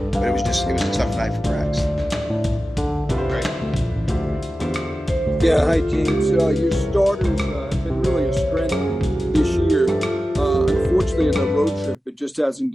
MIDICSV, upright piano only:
0, 0, Header, 1, 2, 480
1, 0, Start_track
1, 0, Key_signature, -1, "minor"
1, 0, Tempo, 659341
1, 1051, Time_signature, 4, 2, 24, 8
1, 8697, End_track
2, 0, Start_track
2, 0, Title_t, "Upright piano"
2, 0, Program_c, 0, 0
2, 0, Control_c, 0, 64, 127
2, 0, Note_on_c, 0, 53, 62
2, 0, Note_on_c, 0, 60, 57
2, 0, Note_on_c, 0, 64, 61
2, 0, Note_on_c, 0, 67, 61
2, 0, Note_on_c, 0, 69, 67
2, 331, Note_off_c, 0, 53, 0
2, 331, Note_on_c, 0, 53, 78
2, 336, Note_off_c, 0, 60, 0
2, 336, Note_on_c, 0, 60, 68
2, 339, Note_on_c, 0, 52, 70
2, 343, Note_off_c, 0, 67, 0
2, 343, Note_on_c, 0, 67, 69
2, 348, Note_on_c, 0, 72, 80
2, 568, Note_on_c, 0, 55, 77
2, 571, Note_off_c, 0, 53, 0
2, 571, Note_on_c, 0, 62, 70
2, 574, Note_off_c, 0, 60, 0
2, 575, Note_off_c, 0, 52, 0
2, 577, Note_off_c, 0, 67, 0
2, 577, Note_on_c, 0, 65, 60
2, 579, Note_off_c, 0, 72, 0
2, 580, Note_off_c, 0, 69, 0
2, 580, Control_c, 0, 64, 0
2, 580, Note_on_c, 0, 69, 61
2, 581, Note_off_c, 0, 64, 0
2, 585, Note_on_c, 0, 70, 66
2, 630, Note_off_c, 0, 70, 0
2, 633, Note_on_c, 0, 71, 74
2, 691, Control_c, 0, 64, 127
2, 1009, Note_off_c, 0, 55, 0
2, 1011, Note_off_c, 0, 62, 0
2, 1014, Note_off_c, 0, 65, 0
2, 1015, Note_off_c, 0, 69, 0
2, 1042, Note_off_c, 0, 71, 0
2, 1049, Note_on_c, 0, 50, 58
2, 1054, Note_on_c, 0, 62, 61
2, 1057, Note_on_c, 0, 64, 62
2, 1059, Control_c, 0, 64, 0
2, 1062, Note_on_c, 0, 65, 60
2, 1067, Note_on_c, 0, 72, 72
2, 1174, Control_c, 0, 64, 127
2, 1930, Note_off_c, 0, 50, 0
2, 1932, Note_off_c, 0, 62, 0
2, 1934, Note_off_c, 0, 64, 0
2, 1936, Note_off_c, 0, 65, 0
2, 1939, Note_off_c, 0, 72, 0
2, 2250, Note_on_c, 0, 50, 83
2, 2256, Note_on_c, 0, 62, 80
2, 2258, Note_on_c, 0, 64, 84
2, 2265, Note_on_c, 0, 65, 85
2, 2268, Note_on_c, 0, 71, 73
2, 2311, Note_off_c, 0, 71, 0
2, 2315, Note_on_c, 0, 72, 98
2, 2910, Note_off_c, 0, 50, 0
2, 2913, Note_off_c, 0, 62, 0
2, 2914, Note_off_c, 0, 64, 0
2, 2918, Note_off_c, 0, 65, 0
2, 2943, Note_off_c, 0, 72, 0
2, 2970, Note_on_c, 0, 50, 71
2, 2973, Note_on_c, 0, 62, 59
2, 2976, Note_on_c, 0, 64, 66
2, 2981, Control_c, 0, 64, 0
2, 2981, Note_on_c, 0, 65, 68
2, 2984, Note_on_c, 0, 67, 59
2, 2987, Note_on_c, 0, 72, 73
2, 3125, Control_c, 0, 64, 127
2, 3306, Note_off_c, 0, 50, 0
2, 3307, Note_off_c, 0, 62, 0
2, 3309, Note_off_c, 0, 64, 0
2, 3311, Note_off_c, 0, 65, 0
2, 3313, Note_off_c, 0, 67, 0
2, 3314, Note_off_c, 0, 72, 0
2, 3343, Note_on_c, 0, 50, 74
2, 3344, Note_on_c, 0, 62, 69
2, 3348, Note_on_c, 0, 64, 71
2, 3352, Note_on_c, 0, 65, 74
2, 3354, Note_on_c, 0, 67, 70
2, 3358, Note_on_c, 0, 72, 89
2, 3881, Note_off_c, 0, 50, 0
2, 3882, Note_off_c, 0, 62, 0
2, 3884, Note_off_c, 0, 64, 0
2, 3885, Note_off_c, 0, 65, 0
2, 3887, Note_off_c, 0, 67, 0
2, 3888, Note_off_c, 0, 72, 0
2, 3929, Note_on_c, 0, 50, 68
2, 3932, Note_on_c, 0, 62, 66
2, 3936, Note_on_c, 0, 76, 56
2, 3939, Note_on_c, 0, 65, 66
2, 3942, Note_on_c, 0, 67, 58
2, 3946, Note_on_c, 0, 72, 78
2, 4408, Note_on_c, 0, 49, 69
2, 4410, Note_off_c, 0, 50, 0
2, 4412, Note_off_c, 0, 62, 0
2, 4412, Note_off_c, 0, 65, 0
2, 4413, Note_off_c, 0, 76, 0
2, 4414, Note_on_c, 0, 59, 64
2, 4417, Note_off_c, 0, 67, 0
2, 4418, Note_on_c, 0, 63, 63
2, 4419, Note_off_c, 0, 72, 0
2, 4421, Control_c, 0, 64, 0
2, 4423, Note_on_c, 0, 65, 61
2, 4426, Note_on_c, 0, 73, 71
2, 4552, Control_c, 0, 64, 127
2, 4850, Note_off_c, 0, 49, 0
2, 4852, Note_off_c, 0, 59, 0
2, 4855, Note_off_c, 0, 63, 0
2, 4857, Note_off_c, 0, 65, 0
2, 4858, Note_off_c, 0, 73, 0
2, 4890, Note_on_c, 0, 48, 58
2, 4894, Note_on_c, 0, 60, 55
2, 4899, Note_on_c, 0, 64, 55
2, 4901, Control_c, 0, 64, 0
2, 4904, Note_on_c, 0, 70, 60
2, 4908, Note_on_c, 0, 73, 70
2, 5032, Control_c, 0, 64, 127
2, 5226, Note_off_c, 0, 48, 0
2, 5228, Note_off_c, 0, 60, 0
2, 5230, Note_off_c, 0, 64, 0
2, 5233, Note_off_c, 0, 70, 0
2, 5235, Note_off_c, 0, 73, 0
2, 5264, Note_on_c, 0, 48, 62
2, 5268, Note_on_c, 0, 60, 61
2, 5272, Note_on_c, 0, 61, 50
2, 5277, Note_on_c, 0, 70, 59
2, 5279, Note_on_c, 0, 72, 73
2, 5310, Note_off_c, 0, 61, 0
2, 5320, Note_on_c, 0, 64, 56
2, 5802, Note_off_c, 0, 48, 0
2, 5804, Note_off_c, 0, 60, 0
2, 5808, Note_off_c, 0, 70, 0
2, 5809, Note_off_c, 0, 72, 0
2, 5829, Note_off_c, 0, 64, 0
2, 5853, Note_on_c, 0, 48, 63
2, 5856, Note_on_c, 0, 60, 64
2, 5861, Note_on_c, 0, 64, 64
2, 5864, Note_on_c, 0, 70, 58
2, 5869, Note_on_c, 0, 73, 77
2, 6332, Note_off_c, 0, 48, 0
2, 6332, Note_on_c, 0, 54, 68
2, 6334, Note_off_c, 0, 60, 0
2, 6336, Note_off_c, 0, 64, 0
2, 6336, Note_on_c, 0, 61, 58
2, 6338, Note_off_c, 0, 70, 0
2, 6340, Note_off_c, 0, 73, 0
2, 6340, Note_on_c, 0, 65, 66
2, 6341, Control_c, 0, 64, 0
2, 6344, Note_on_c, 0, 68, 64
2, 6349, Note_on_c, 0, 70, 74
2, 6460, Control_c, 0, 64, 127
2, 6771, Note_off_c, 0, 54, 0
2, 6773, Note_off_c, 0, 61, 0
2, 6775, Note_off_c, 0, 65, 0
2, 6777, Note_off_c, 0, 68, 0
2, 6780, Note_off_c, 0, 70, 0
2, 6808, Note_on_c, 0, 53, 62
2, 6813, Note_on_c, 0, 60, 55
2, 6819, Note_on_c, 0, 64, 51
2, 6821, Control_c, 0, 64, 0
2, 6824, Note_on_c, 0, 67, 57
2, 6826, Note_on_c, 0, 69, 71
2, 6962, Control_c, 0, 64, 127
2, 7145, Note_off_c, 0, 53, 0
2, 7147, Note_off_c, 0, 60, 0
2, 7150, Note_off_c, 0, 64, 0
2, 7152, Note_off_c, 0, 67, 0
2, 7153, Note_off_c, 0, 69, 0
2, 7183, Note_on_c, 0, 53, 69
2, 7185, Note_on_c, 0, 60, 62
2, 7191, Note_on_c, 0, 76, 62
2, 7196, Note_on_c, 0, 67, 64
2, 7200, Note_on_c, 0, 69, 78
2, 7721, Note_off_c, 0, 53, 0
2, 7722, Note_off_c, 0, 60, 0
2, 7725, Note_off_c, 0, 76, 0
2, 7727, Note_off_c, 0, 67, 0
2, 7730, Note_off_c, 0, 69, 0
2, 7770, Note_on_c, 0, 53, 69
2, 7774, Note_on_c, 0, 60, 68
2, 7779, Note_on_c, 0, 64, 65
2, 7782, Note_on_c, 0, 67, 61
2, 7786, Note_on_c, 0, 71, 56
2, 7831, Note_off_c, 0, 71, 0
2, 7833, Note_on_c, 0, 72, 74
2, 8248, Note_on_c, 0, 55, 70
2, 8251, Note_off_c, 0, 53, 0
2, 8253, Note_off_c, 0, 60, 0
2, 8253, Note_on_c, 0, 62, 66
2, 8255, Note_off_c, 0, 64, 0
2, 8257, Note_off_c, 0, 67, 0
2, 8257, Note_on_c, 0, 65, 61
2, 8261, Control_c, 0, 64, 0
2, 8262, Note_on_c, 0, 69, 69
2, 8265, Note_on_c, 0, 71, 85
2, 8282, Note_off_c, 0, 72, 0
2, 8387, Control_c, 0, 64, 127
2, 8689, Note_off_c, 0, 55, 0
2, 8692, Note_off_c, 0, 62, 0
2, 8694, Note_off_c, 0, 65, 0
2, 8696, Note_off_c, 0, 69, 0
2, 8697, Note_off_c, 0, 71, 0
2, 8697, End_track
0, 0, End_of_file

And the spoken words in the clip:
but it was just it was a tough night for Brax. Craig. Yeah, hi James. Uh, your starters uh, have been really a strength this year. Uh, unfortunately, in the road trip, it just hasn't.